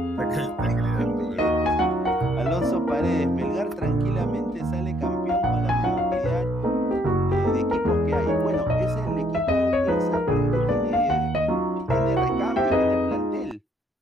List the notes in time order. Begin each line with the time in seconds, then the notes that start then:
Already playing: F2 G#4 F5
0.18 G#3 D#4 F4
0.58 A#1
0.98 G#3 A#3 B3 D4
1.38 D#2 D#3 F#4 D#5
1.66 G#5
1.79 F#3 C#4 D#4 F4 F#5
2.05 A#4 F#5
2.21 C2
2.46 E5
2.60 A#3 C4 C#4 E4 D5
2.88 D#4 A#4
3.00 F2 F3
3.41 G#3 D#4 F4
3.81 A#1 D3
4.20 G#3 A#3 B3 D4
4.60 D#2
5.02 F#3 C#4 D#4 F4
5.29 F5
5.43 A#1 F#5
5.69 G#5
5.83 F#3 C#4 D#4 F4 F#5
5.97 F5
6.12 C#5
6.24 B1 B4
6.63 A3 B3 C4 D#4
6.91 G4
7.04 F#1 F#4
7.32 G4
7.44 A3 B3 C4 D#4 A4
7.71 A#4
7.85 E2 G#3 G#4
8.12 A#4
8.26 E3 G#3 D#4 C#5
8.53 D5
8.66 B1 D#5
9.06 E3 G#3 D#4
9.35 E5
9.47 F2 D#5
9.73 C#5
9.87 F3 G#3 D#4 B4
10.13 A#4
10.27 A#1 D3 G#4
10.53 B4
10.68 G#3 A#3 B3 D4 D5
10.93 F5
11.08 D#2 F#5
11.35 D#5
11.48 F#3 C#4 D#4 F4
11.88 C2 E4 A#4 C5 E5
12.16 F#4 F#5
12.29 A#3 C4 E4
12.56 G4 C5 E5 G5
12.70 F2 D#4 G#4 B4 D#5
13.11 G#3 D#4 F4